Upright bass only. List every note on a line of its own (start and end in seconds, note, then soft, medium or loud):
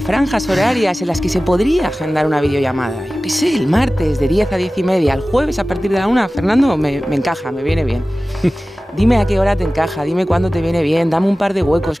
0.00 0.52 G1 medium
1.15 1.83 G1 medium
2.45 3.14 G1 medium
3.76 4.45 G1 medium
5.07 5.76 G1 medium
6.38 7.06 G1 medium
7.69 8.37 G1 medium
9.00 9.68 G1 medium
10.31 10.48 G1 medium
10.53 10.70 G1 medium
11.62 11.91 G1 loud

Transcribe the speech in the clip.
franjas horarias en las que se podría agendar una videollamada. Yo qué sé, el martes de 10 a 10 y media, el jueves a partir de la 1, Fernando, me, me encaja, me viene bien. Dime a qué hora te encaja, dime cuándo te viene bien, dame un par de huecos,